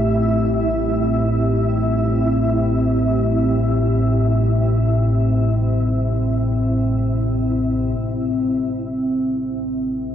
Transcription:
Already playing: A1 A2 C4 E4 G4 E5
7.97 A1 A2
8.16 A4

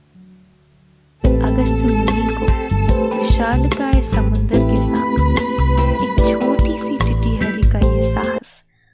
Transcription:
1.24 A1 A3 C4 G4 A4 B4 A5, kick, closed hi-hat
1.46 closed hi-hat
1.66 closed hi-hat, high conga
1.88 muted clean electric guitar stroke, closed hi-hat
2.07 cross-stick, closed hi-hat, high conga
2.29 muted clean electric guitar stroke, closed hi-hat
2.48 A3 C4 G4 C5, muted fingered electric bass stroke, kick, closed hi-hat
2.69 G1, muted clean electric guitar stroke, closed hi-hat, low conga
2.88 A3 G4 B4 C5, muted clean electric guitar stroke, kick, closed hi-hat, muted conga
3.11 A3 C4 G4 B4, closed hi-hat
3.30 muted fingered electric bass stroke, muted clean electric guitar stroke, kick, closed hi-hat, muted conga
3.52 C2, muted clean electric guitar stroke, closed hi-hat
3.71 muted clean electric guitar stroke, cross-stick, closed hi-hat, high conga
3.93 kick, closed hi-hat
4.12 G#1 A3 C4 G4 B4, closed hi-hat, muted conga, high conga, low conga
4.35 muted clean electric guitar stroke, closed hi-hat
4.52 A1 A3 C4 E4 G4 B4 B5, closed hi-hat
4.75 closed hi-hat
4.95 closed hi-hat, high conga
5.17 D2, muted clean electric guitar stroke, closed hi-hat
5.35 cross-stick, closed hi-hat, muted conga, high conga
5.58 C2, muted clean electric guitar stroke, closed hi-hat
5.77 A3 E4 G4 C5, closed hi-hat, muted conga
5.99 muted clean electric guitar stroke, closed hi-hat, low conga
6.17 A3 E4 G4 B4 D5, muted clean electric guitar stroke, kick, closed hi-hat, muted conga
6.41 A3 E4 G4 B4, closed hi-hat
6.59 muted clean electric guitar stroke, kick, closed hi-hat, muted conga
6.81 muted clean electric guitar stroke, closed hi-hat
7.00 A1, muted clean electric guitar stroke, cross-stick, closed hi-hat, high conga
7.22 closed hi-hat
7.41 A3 E4 G4 B4, closed hi-hat, muted conga, high conga, low conga
7.63 G#1, muted clean electric guitar stroke, kick, closed hi-hat
7.81 A1 A3 G4 A4 C5 C6, kick, closed hi-hat
8.03 closed hi-hat
8.23 closed hi-hat, muted conga, high conga

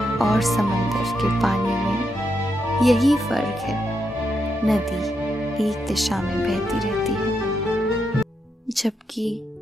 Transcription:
Already playing: C#2 C#3 A3 E4 A4 E6
0.18 A#1 A#2 D4 F4 A#4 D6
0.43 D4 F4 A#4 C6
0.67 A#1 A#2 D4 F4 A#4 D5 A#5
0.90 D4 F4 A#4 C6
1.15 A#1 A#2 D4 F4 A#4 D6
1.40 D4 F4 A#4 C6
1.64 A#1 A#2 D4 F4 A#4 D5 A#5
1.89 D4 F4 A#4
2.13 G1 G2 E4 A#4 E5 G5
2.37 E4 A#4
2.52 A5
2.63 G1 G2 E4 A#4 D5 A#5
2.86 E4 A#4 A5
3.10 G#1 G#2 D4 E4 B4 B5
3.35 D4 E4 B4 F#5
3.60 A1 A2 C#4 E4 A4 C#5 G5
3.86 C#4 E4 A4 E5
4.12 D2 D3 D4 F4 A4 D5 E5
4.38 D4 F4 A4
4.64 D2 D3 D4 F4 A4 D5
4.89 D4 F4 A4
5.15 D2 D3 D4 F4 A4
5.41 D4 F4 A4
5.66 D2 D3 D4 F4 A4
5.92 D4 F4 A4
6.17 F1 F2 F3 F4 F5
6.54 G2 G3 G4 G5
6.65 A1 A2 A3 A4 A5
6.90 G1 G2 G3 G4 G5
7.14 A1 A2 A3 A4 A5
7.40 G1 G2 G3 G4 G5
7.64 A1 A2 A3 A4 A5
7.88 A#1 A#2 A#3 A#4 A#5
8.13 A1 A2 D3 A3 A4 A5

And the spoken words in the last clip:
और समंदर के पानी में यही फ़र्क है। नदी एक दिशा में बहती रहती है। जबकि